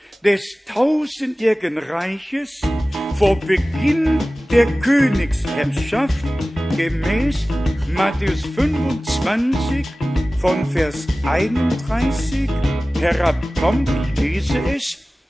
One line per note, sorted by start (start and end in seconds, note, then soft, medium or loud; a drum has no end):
0.12 closed hi-hat soft
0.76 closed hi-hat soft
1.39 closed hi-hat soft
2.01 closed hi-hat soft
2.63 2.91 C#2 medium
2.63 2.86 D#3 medium
2.63 2.79 E3 medium
2.63 2.79 B3 medium
2.63 2.79 D#4 medium
2.63 2.78 G#4 medium
2.63 kick medium
2.63 closed hi-hat soft
2.63 claves soft
2.63 shekere medium
2.79 muted clean electric guitar stroke soft
2.79 kick medium
2.79 closed hi-hat soft
2.79 shekere soft
2.92 3.11 E3 medium
2.92 3.11 B3 medium
2.92 3.11 D#4 medium
2.92 3.10 G#4 medium
2.92 closed hi-hat soft
2.92 shekere medium
3.09 3.39 C#2 medium
3.09 muted clean electric guitar stroke soft
3.09 closed hi-hat soft
3.09 shekere soft
3.22 3.38 D#3 medium
3.22 kick soft
3.22 closed hi-hat medium
3.22 shekere medium
3.27 high conga medium
3.27 claves medium
3.41 3.64 D#3 medium
3.41 muted clean electric guitar stroke soft
3.41 closed hi-hat soft
3.41 shekere soft
3.56 3.86 E2 medium
3.56 muted clean electric guitar stroke soft
3.56 kick medium
3.56 open hi-hat medium
3.56 high conga medium
3.56 claves medium
3.56 shekere medium
3.72 3.85 C#3 medium
3.72 3.90 D#4 soft
3.72 3.90 G#4 medium
3.72 shekere soft
3.76 3.90 B3 soft
3.87 4.11 D#3 medium
3.87 muted fingered electric bass stroke soft
3.87 muted clean electric guitar stroke soft
3.87 closed hi-hat medium
3.87 shekere medium
4.04 4.19 C#2 medium
4.04 4.20 E3 medium
4.04 4.20 B3 medium
4.04 4.20 D#4 medium
4.04 4.20 G#4 medium
4.04 closed hi-hat soft
4.04 claves soft
4.04 shekere soft
4.19 4.42 C#3 medium
4.19 muted clean electric guitar stroke soft
4.19 snare medium
4.19 closed hi-hat soft
4.19 high conga medium
4.19 shekere medium
4.35 muted fingered electric bass stroke soft
4.35 snare soft
4.35 closed hi-hat soft
4.35 shekere soft
4.50 4.80 C#2 medium
4.50 4.62 E3 medium
4.50 4.69 E3 medium
4.50 4.68 B3 medium
4.50 4.68 D#4 medium
4.50 4.68 G#4 medium
4.50 snare soft
4.50 closed hi-hat medium
4.50 high conga medium
4.50 shekere medium
4.67 4.90 D#3 medium
4.67 muted clean electric guitar stroke soft
4.67 closed hi-hat soft
4.67 high conga medium
4.67 claves medium
4.67 shekere soft
4.83 muted clean electric guitar stroke soft
4.83 closed hi-hat soft
4.83 shekere medium
4.99 5.13 C#3 medium
4.99 5.10 E3 medium
4.99 5.19 B3 soft
4.99 5.19 D#4 soft
4.99 5.18 G#4 soft
4.99 closed hi-hat soft
4.99 shekere soft
5.13 5.43 G#1 medium
5.13 5.36 D#3 medium
5.13 kick medium
5.13 closed hi-hat medium
5.13 claves medium
5.13 shekere medium
5.31 muted clean electric guitar stroke soft
5.31 kick medium
5.31 shekere soft
5.45 5.67 E3 medium
5.45 5.63 E3 medium
5.45 5.63 B3 medium
5.45 5.62 D#4 medium
5.45 5.62 G#4 medium
5.45 closed hi-hat soft
5.45 shekere medium
5.63 5.76 C#3 medium
5.63 muted clean electric guitar stroke soft
5.63 closed hi-hat soft
5.63 shekere soft
5.77 5.88 D#3 medium
5.77 kick medium
5.77 closed hi-hat medium
5.77 high conga medium
5.77 claves medium
5.77 shekere medium
5.92 6.15 D#3 medium
5.92 muted clean electric guitar stroke soft
5.92 muted fingered electric bass stroke soft
5.92 shekere soft
6.09 6.37 C#2 medium
6.09 muted clean electric guitar stroke soft
6.09 kick medium
6.09 open hi-hat medium
6.09 high conga medium
6.09 claves medium
6.09 shekere medium
6.24 6.35 C#3 medium
6.24 6.40 B3 soft
6.24 6.40 D#4 soft
6.24 6.40 G#4 soft
6.24 closed hi-hat soft
6.24 shekere soft
6.39 6.61 D#3 medium
6.39 muted clean electric guitar stroke soft
6.39 snare soft
6.39 closed hi-hat medium
6.39 high conga medium
6.39 shekere medium
6.56 6.70 E2 medium
6.56 6.71 B3 medium
6.56 6.71 D#4 medium
6.56 6.71 G#4 medium
6.56 closed hi-hat soft
6.56 claves medium
6.56 shekere soft
6.70 6.93 C#3 medium
6.70 muted clean electric guitar stroke soft
6.70 muted fingered electric bass stroke soft
6.70 snare medium
6.70 closed hi-hat soft
6.70 high conga medium
6.70 shekere medium
6.89 7.30 G#1 medium
6.89 closed hi-hat soft
6.89 shekere soft
7.02 7.19 E3 medium
7.02 7.15 E3 medium
7.02 7.19 B3 medium
7.02 7.18 D#4 medium
7.02 7.18 G#4 medium
7.02 closed hi-hat medium
7.02 high conga medium
7.02 shekere medium
7.18 7.42 D#3 medium
7.18 muted clean electric guitar stroke soft
7.18 closed hi-hat soft
7.18 high conga medium
7.18 claves medium
7.18 shekere soft
7.34 7.62 G#1 medium
7.34 muted clean electric guitar stroke soft
7.34 open hi-hat medium
7.34 high conga medium
7.34 shekere medium
7.50 7.61 E3 medium
7.50 7.70 B3 soft
7.50 7.70 D#4 soft
7.50 7.69 G#4 soft
7.50 closed hi-hat soft
7.50 shekere soft
7.66 7.94 C#2 medium
7.66 7.88 D#3 medium
7.66 kick medium
7.66 closed hi-hat medium
7.66 claves medium
7.66 shekere medium
7.81 muted clean electric guitar stroke soft
7.81 kick medium
7.81 closed hi-hat soft
7.81 shekere soft
7.96 8.12 E3 medium
7.96 8.20 E3 medium
7.96 8.11 D#4 medium
7.96 8.11 G#4 medium
7.96 muted clean electric guitar stroke medium
7.96 snare soft
7.96 closed hi-hat soft
7.96 shekere medium
8.12 8.41 C#2 medium
8.12 muted clean electric guitar stroke soft
8.12 closed hi-hat soft
8.12 shekere soft
8.27 8.39 D#3 medium
8.27 kick medium
8.27 closed hi-hat medium
8.27 high conga medium
8.27 claves medium
8.27 shekere medium
8.43 8.66 D#3 medium
8.43 muted clean electric guitar stroke soft
8.43 closed hi-hat soft
8.43 shekere soft
8.58 8.87 E2 medium
8.58 muted clean electric guitar stroke soft
8.58 kick medium
8.58 open hi-hat medium
8.58 high conga medium
8.58 claves medium
8.58 shekere medium
8.73 8.87 D#3 medium
8.73 8.90 B3 soft
8.73 8.90 D#4 medium
8.73 8.89 G#4 medium
8.73 shekere soft
8.90 9.12 D#3 medium
8.90 muted clean electric guitar stroke soft
8.90 muted fingered electric bass stroke soft
8.90 closed hi-hat medium
8.90 shekere medium
9.07 9.21 C#2 medium
9.07 9.21 E3 medium
9.07 9.21 B3 medium
9.07 9.22 D#4 medium
9.07 9.22 G#4 medium
9.07 snare soft
9.07 closed hi-hat soft
9.07 claves medium
9.07 shekere soft
9.21 muted clean electric guitar stroke soft
9.21 snare medium
9.21 closed hi-hat medium
9.21 high conga medium
9.21 shekere medium
9.38 muted fingered electric bass stroke soft
9.38 closed hi-hat soft
9.38 shekere soft
9.52 9.81 C#2 medium
9.52 9.64 E3 medium
9.52 9.70 E3 medium
9.52 9.70 B3 medium
9.52 9.70 D#4 medium
9.52 9.69 G#4 medium
9.52 closed hi-hat medium
9.52 high conga medium
9.52 shekere medium
9.69 9.91 D#3 medium
9.69 muted clean electric guitar stroke soft
9.69 closed hi-hat soft
9.69 claves medium
9.69 shekere soft
9.84 muted clean electric guitar stroke soft
9.84 closed hi-hat soft
9.84 shekere medium
10.01 10.15 C#3 medium
10.01 10.11 E3 medium
10.01 10.20 B3 soft
10.01 10.19 D#4 soft
10.01 10.19 G#4 soft
10.01 closed hi-hat soft
10.01 shekere soft
10.15 10.43 G#1 medium
10.15 10.38 D#3 medium
10.15 kick medium
10.15 closed hi-hat medium
10.15 claves medium
10.15 shekere medium
10.32 muted clean electric guitar stroke soft
10.32 kick medium
10.32 shekere soft
10.46 10.63 E3 medium
10.46 10.69 E3 medium
10.46 10.62 B3 medium
10.46 10.62 D#4 medium
10.46 10.62 G#4 medium
10.46 snare soft
10.46 closed hi-hat soft
10.46 shekere medium
10.62 10.76 C#3 medium
10.62 muted clean electric guitar stroke soft
10.62 closed hi-hat soft
10.62 shekere soft
10.77 10.89 D#3 medium
10.77 kick medium
10.77 closed hi-hat medium
10.77 high conga medium
10.77 claves medium
10.77 shekere medium
10.94 11.16 D#3 medium
10.94 muted fingered electric bass stroke soft
10.94 muted clean electric guitar stroke soft
10.94 snare soft
10.94 shekere soft
11.08 11.36 C#2 medium
11.08 muted clean electric guitar stroke soft
11.08 kick medium
11.08 open hi-hat medium
11.08 high conga medium
11.08 claves medium
11.08 shekere medium
11.24 11.35 C#3 medium
11.24 11.39 B3 soft
11.24 11.39 D#4 soft
11.24 11.39 G#4 soft
11.24 closed hi-hat soft
11.24 shekere soft
11.39 11.62 D#3 medium
11.39 muted clean electric guitar stroke soft
11.39 closed hi-hat medium
11.39 high conga medium
11.39 shekere medium
11.55 11.69 E2 medium
11.55 11.70 E3 medium
11.55 11.70 B3 medium
11.55 11.70 D#4 medium
11.55 11.70 G#4 medium
11.55 closed hi-hat soft
11.55 claves medium
11.55 shekere soft
11.70 11.93 C#3 medium
11.70 muted fingered electric bass stroke soft
11.70 muted clean electric guitar stroke soft
11.70 snare medium
11.70 closed hi-hat soft
11.70 high conga medium
11.70 shekere medium
11.86 12.29 G#1 medium
11.86 snare soft
11.86 closed hi-hat soft
11.86 shekere soft
12.00 12.18 E3 medium
12.00 12.13 E3 medium
12.00 12.17 B3 medium
12.00 12.17 D#4 medium
12.00 12.16 G#4 medium
12.00 closed hi-hat medium
12.00 high conga medium
12.00 shekere medium
12.17 12.40 D#3 medium
12.17 muted clean electric guitar stroke soft
12.17 closed hi-hat soft
12.17 high conga medium
12.17 claves medium
12.17 shekere soft
12.32 12.61 G#1 medium
12.32 muted clean electric guitar stroke soft
12.32 open hi-hat medium
12.32 shekere medium
12.48 12.60 E3 medium
12.48 12.64 B3 soft
12.48 12.63 D#4 soft
12.48 12.64 G#4 soft
12.48 closed hi-hat soft
12.48 shekere soft
12.64 13.06 C#2 medium
12.64 12.86 C#3 medium
12.64 12.80 E3 medium
12.64 12.80 B3 medium
12.64 12.79 D#4 medium
12.64 12.79 G#4 medium
12.64 kick medium
12.64 snare soft
12.64 closed hi-hat medium
12.64 low conga medium
12.64 claves medium
12.64 shekere medium
12.80 muted clean electric guitar stroke soft
12.80 shekere soft
12.94 13.18 E3 medium
12.94 muted clean electric guitar stroke soft
12.94 snare medium
12.94 closed hi-hat soft
12.94 shekere medium
13.10 13.39 B1 medium
13.10 snare medium
13.10 closed hi-hat soft
13.10 shekere soft
13.25 muted clean electric guitar stroke soft
13.25 closed hi-hat medium
13.25 high conga medium
13.25 claves medium
13.25 shekere medium
13.42 13.64 E3 medium
13.42 snare soft
13.42 shekere soft
13.56 13.85 C#2 medium
13.56 13.73 E3 medium
13.56 13.73 B3 medium
13.56 13.73 D#4 medium
13.56 13.73 G#4 medium
13.56 kick medium
13.56 snare soft
13.56 open hi-hat medium
13.56 high conga medium
13.56 claves medium
13.56 shekere medium
13.72 13.84 D#3 medium
13.72 muted clean electric guitar stroke soft
13.72 closed hi-hat medium
13.72 shekere soft
13.86 14.15 G#1 loud
13.86 14.10 C#3 medium
13.86 14.04 E3 medium
13.86 14.03 B3 medium
13.86 14.03 D#4 medium
13.86 14.02 G#4 medium
13.86 snare soft
13.86 closed hi-hat medium
13.86 low conga medium
13.86 shekere medium
14.03 muted clean electric guitar stroke soft
14.03 claves medium
14.03 shekere soft
14.16 14.47 C#2 medium
14.16 14.41 E3 medium
14.16 muted clean electric guitar stroke soft
14.16 kick medium
14.16 snare medium
14.16 closed hi-hat medium
14.16 high conga medium
14.16 shekere medium
14.33 snare soft
14.33 closed hi-hat medium
14.33 shekere soft
14.47 14.61 C#3 medium
14.47 14.66 E3 medium
14.47 14.66 B3 medium
14.47 kick medium
14.47 closed hi-hat medium
14.47 high conga medium
14.47 shekere medium
14.51 14.66 D#4 medium
14.51 14.66 G#4 medium
14.65 14.74 E3 medium
14.65 muted clean electric guitar stroke soft
14.65 kick medium
14.65 snare soft
14.65 high conga medium
14.65 claves medium
14.65 shekere soft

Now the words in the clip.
des tausendjährigen Reiches, vor Beginn der Königsherrschaft, gemäß Matthäus 25 von Vers 31 herabkommt. Ich lese es.